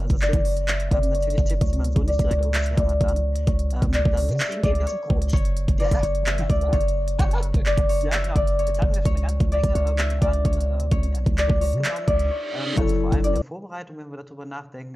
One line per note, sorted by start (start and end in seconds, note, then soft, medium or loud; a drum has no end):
0.00 0.27 C#5 medium
0.00 0.54 E5 medium
0.10 0.32 F#1 loud
0.10 kick medium
0.10 closed hi-hat medium
0.21 0.51 D5 medium
0.21 clap medium
0.21 closed hi-hat soft
0.33 0.89 F#1 loud
0.33 kick loud
0.33 closed hi-hat medium
0.45 0.97 C#5 medium
0.45 open hi-hat medium
0.57 closed hi-hat medium
0.68 2.40 E5 medium
0.68 clap loud
0.68 closed hi-hat medium
0.80 closed hi-hat medium
0.91 1.36 F#1 loud
0.91 1.21 D5 medium
0.91 kick medium
0.91 closed hi-hat medium
1.03 closed hi-hat soft
1.15 1.61 C#5 medium
1.15 closed hi-hat medium
1.22 closed hi-hat medium
1.30 closed hi-hat medium
1.38 1.60 F#1 loud
1.38 kick loud
1.50 closed hi-hat medium
1.61 1.95 C#2 loud
1.61 2.14 C#5 loud
1.61 kick loud
1.61 closed hi-hat medium
1.73 closed hi-hat medium
1.84 closed hi-hat medium
1.96 2.18 C#2 loud
1.96 kick medium
1.96 closed hi-hat medium
2.08 2.37 D5 medium
2.08 closed hi-hat soft
2.19 2.30 C#2 loud
2.19 kick loud
2.19 closed hi-hat medium
2.31 2.76 C#2 loud
2.31 2.84 C#5 medium
2.31 closed hi-hat medium
2.43 closed hi-hat soft
2.54 4.27 E5 medium
2.54 clap loud
2.54 closed hi-hat medium
2.66 closed hi-hat medium
2.77 3.00 C#2 loud
2.77 3.07 D5 medium
2.77 kick medium
2.77 closed hi-hat medium
2.89 closed hi-hat soft
3.01 3.37 C#2 loud
3.01 3.47 C#5 medium
3.01 kick medium
3.01 closed hi-hat medium
3.08 closed hi-hat medium
3.16 closed hi-hat medium
3.36 3.47 D2 loud
3.36 closed hi-hat medium
3.47 3.72 C#2 loud
3.47 4.00 C#5 loud
3.47 kick loud
3.47 closed hi-hat medium
3.59 closed hi-hat medium
3.70 3.82 B1 loud
3.70 closed hi-hat medium
3.82 4.04 C#2 loud
3.82 kick medium
3.82 closed hi-hat medium
3.94 4.23 D5 medium
3.94 clap medium
3.94 closed hi-hat medium
4.05 4.30 C#2 loud
4.05 kick medium
4.17 4.69 C#5 medium
4.17 open hi-hat medium
4.29 4.40 C#3 loud
4.29 closed hi-hat soft
4.40 6.12 E5 medium
4.40 clap loud
4.40 closed hi-hat medium
4.52 closed hi-hat medium
4.63 4.86 C#2 loud
4.63 4.93 D5 medium
4.63 kick medium
4.63 closed hi-hat medium
4.75 closed hi-hat soft
4.87 5.33 C#5 medium
4.87 closed hi-hat medium
5.10 5.32 C#2 loud
5.10 kick medium
5.22 closed hi-hat medium
5.29 5.67 F#1 loud
5.29 5.86 C#5 loud
5.29 kick loud
5.29 closed hi-hat medium
5.37 closed hi-hat soft
5.45 closed hi-hat medium
5.57 closed hi-hat medium
5.68 5.91 F#1 loud
5.68 kick medium
5.68 closed hi-hat medium
5.80 6.09 D5 medium
5.80 closed hi-hat soft
5.91 6.03 F#1 loud
5.91 kick medium
5.91 closed hi-hat medium
6.03 6.48 F#1 loud
6.03 6.56 C#5 medium
6.03 closed hi-hat medium
6.15 closed hi-hat medium
6.26 7.99 E5 medium
6.26 clap loud
6.26 closed hi-hat medium
6.38 closed hi-hat medium
6.50 6.72 C#2 loud
6.50 6.79 D5 medium
6.50 kick medium
6.50 closed hi-hat medium
6.61 closed hi-hat soft
6.73 7.18 F#1 loud
6.73 7.19 C#5 medium
6.73 kick medium
6.73 closed hi-hat medium
6.81 closed hi-hat medium
6.88 closed hi-hat medium
7.08 closed hi-hat medium
7.19 7.53 F#1 loud
7.19 7.72 C#5 medium
7.19 kick loud
7.19 closed hi-hat medium
7.31 closed hi-hat medium
7.43 closed hi-hat medium
7.54 7.77 F#1 loud
7.54 kick medium
7.54 closed hi-hat medium
7.66 7.95 D5 medium
7.66 clap medium
7.66 closed hi-hat soft
7.78 8.33 F#1 loud
7.78 kick loud
7.78 closed hi-hat medium
7.89 8.42 C#5 medium
7.89 open hi-hat medium
8.01 closed hi-hat medium
8.12 9.85 E5 medium
8.12 clap loud
8.12 closed hi-hat medium
8.24 closed hi-hat medium
8.36 8.80 F#1 loud
8.36 8.65 D5 medium
8.36 kick medium
8.36 closed hi-hat medium
8.47 closed hi-hat soft
8.59 9.05 C#5 medium
8.59 closed hi-hat medium
8.67 closed hi-hat medium
8.74 closed hi-hat medium
8.82 9.04 F#1 loud
8.82 kick loud
8.94 closed hi-hat medium
9.05 9.39 C#2 loud
9.05 9.58 C#5 loud
9.05 kick loud
9.05 closed hi-hat medium
9.17 closed hi-hat medium
9.29 closed hi-hat medium
9.40 9.63 C#2 loud
9.40 kick medium
9.40 closed hi-hat medium
9.52 9.81 D5 medium
9.52 closed hi-hat soft
9.64 9.75 C#2 loud
9.64 kick medium
9.64 closed hi-hat medium
9.75 10.20 C#2 loud
9.75 10.28 C#5 medium
9.75 closed hi-hat medium
9.87 closed hi-hat soft
9.98 11.71 E5 medium
9.98 clap loud
9.98 closed hi-hat medium
10.10 closed hi-hat medium
10.22 10.44 C#2 loud
10.22 10.51 D5 medium
10.22 kick medium
10.22 closed hi-hat medium
10.33 closed hi-hat soft
10.45 10.81 C#2 loud
10.45 10.91 C#5 medium
10.45 kick medium
10.45 closed hi-hat medium
10.53 closed hi-hat medium
10.60 closed hi-hat medium
10.80 10.91 D2 loud
10.80 closed hi-hat medium
10.91 11.16 C#2 loud
10.91 11.44 C#5 loud
10.91 kick loud
10.91 closed hi-hat medium
11.03 closed hi-hat medium
11.15 11.26 B1 loud
11.15 closed hi-hat medium
11.26 11.49 C#2 loud
11.26 kick medium
11.26 closed hi-hat medium
11.38 11.67 D5 medium
11.38 clap medium
11.38 closed hi-hat medium
11.50 11.74 C#2 loud
11.50 kick medium
11.61 12.14 C#5 medium
11.61 open hi-hat medium
11.73 11.84 C#3 loud
11.73 closed hi-hat soft
11.84 13.42 E5 medium
11.84 clap loud
11.84 closed hi-hat medium
11.84 reverse cymbal medium
11.96 closed hi-hat medium
12.08 12.30 C#2 loud
12.08 12.37 D5 medium
12.08 kick medium
12.08 closed hi-hat medium
12.19 closed hi-hat soft
12.31 12.77 C#5 medium
12.75 13.11 F#1 loud
12.75 13.39 F#3 medium
12.75 13.41 E4 loud
12.75 13.30 C#5 loud
12.75 kick loud
12.75 closed hi-hat medium
12.80 13.42 A4 loud
12.89 closed hi-hat medium
13.12 13.37 F#1 loud
13.12 kick medium
13.12 closed hi-hat medium
13.24 13.42 D5 medium
13.24 closed hi-hat medium
13.36 13.42 C#2 loud
13.36 closed hi-hat medium